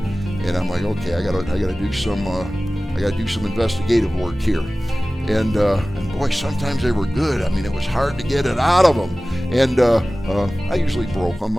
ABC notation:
X:1
M:4/4
L:1/16
Q:"Swing 16ths" 1/4=84
K:Gdor
V:1 name="Clean electric guitar"
G,, F, B, D D, B,2 B, G,, F, B, D D, B, F, B, | F,, E, A, C C, A, E, A,2 E, A, C C, A, E, A, | G,, F, B, D D, B,2 B, G,, F, B, D D, B, F, B, | F,, E, A, C C, A, E, A, G,, F, B, D D, B, F, B, |]
V:2 name="Fingered electric bass" clef=bass
G,,,4 G,,2 E,,2 D,,2 C,,2 B,,,2 G,,,2 | F,,,4 F,,2 D,,2 C,,2 A,,,2 E,,,2 F,,,2 | G,,,4 G,,2 E,,2 D,,2 C,,2 B,,,2 G,,,2 | F,,,4 F,,2 D,,2 G,,,2 F,,,2 E,,,2 F,,,2 |]